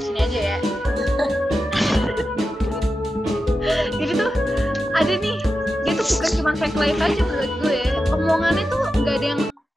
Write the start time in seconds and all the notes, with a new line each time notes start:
Already playing: G#4
0.19 D2 B3 D4 F#4 A4 B4, kick, crash
0.41 E2 B4, closed hi-hat
0.62 A3 D4 F#4 B4, snare, closed hi-hat
0.75 muted upright bass stroke
0.85 D2 B3 D4 F#4 A4 C#5 D5, kick, closed hi-hat
0.96 B3 D4 F#4 A4 B4, closed hi-hat
1.06 kick, closed hi-hat
1.18 muted upright bass stroke
1.29 E2, closed hi-hat
1.50 D2 A3 D4 F#4 B4 D5, snare, closed hi-hat
1.72 G#1, closed hi-hat
1.85 C#5, closed hi-hat
1.95 A1 A3 C#4 E4 G#4 A4 B4, kick, closed hi-hat
2.17 C#2, closed hi-hat
2.38 A3 E4 G#4 A4 C#5, snare, closed hi-hat
2.50 muted upright bass stroke
2.60 C#2 A3 C#4 E4 G#4 A4, kick, closed hi-hat
2.71 A3 C#4 E4 A4 G#5, closed hi-hat
2.81 C#2, kick, closed hi-hat
3.05 closed hi-hat
3.15 A1
3.24 D#1 A3 E4 G#4 C#5, snare, closed hi-hat
3.47 E1 B3 D4 E4 G#4 B4, kick, closed hi-hat
3.70 B4, closed hi-hat
3.91 G#1 B4, closed hi-hat
4.12 B3 E4 G#4 D5, snare, closed hi-hat
4.24 muted upright bass stroke
4.35 B1 B3 D4 E4 G#4 B4 C#5, kick, closed hi-hat
4.45 B3 D4 E4 G#4 B4, closed hi-hat
4.57 G#1, kick, closed hi-hat
4.79 closed hi-hat
4.90 B1
5.00 G#1 B3 E4 G#4 D5, snare, closed hi-hat
5.12 snare
5.22 G#1, closed hi-hat
5.44 A1 A3 C#4 E4 G#4 A4 C#5, kick, closed hi-hat
5.66 C#2, closed hi-hat
5.87 A3 E4 G#4 A4 C#5, snare, closed hi-hat
5.99 muted upright bass stroke
6.09 C#2 A3 C#4 E4 G#4 B4, kick, closed hi-hat
6.21 A3 C#4 E4 A4 G#5, closed hi-hat
6.32 C#2, kick, snare
6.54 snare
6.64 A1, snare
6.75 C2 A3 E4 G#4 C#5, snare
6.86 snare
6.97 C#2, snare
7.08 snare
7.19 D2 A3 B3 D4 F4 A4 B4, kick, crash
7.24 F#4
7.41 E2 B4, closed hi-hat
7.63 D4 F#4 B4 D5, snare, closed hi-hat
7.74 muted upright bass stroke
7.84 D2 A3 B3 D4 F#4 B4 C#5, kick, closed hi-hat
7.96 A3 B3 D4 F#4 A4
8.06 F#2, kick, closed hi-hat
8.29 closed hi-hat
8.39 E2
8.50 F#2 D4 F#4 B4 D5, snare, closed hi-hat
8.62 snare
8.71 G#1, closed hi-hat
8.84 closed hi-hat
8.94 A1 A3 C#4 E4 G#4 A4 B4, kick, closed hi-hat
9.16 A1, closed hi-hat
9.38 A3 E4 G#4 A4 C#5, snare, closed hi-hat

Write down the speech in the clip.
sini aja ya. Jadi tuh ada nih dia tuh bukan cuma fake life aja menurut gue. Omongannya tuh nggak ada yang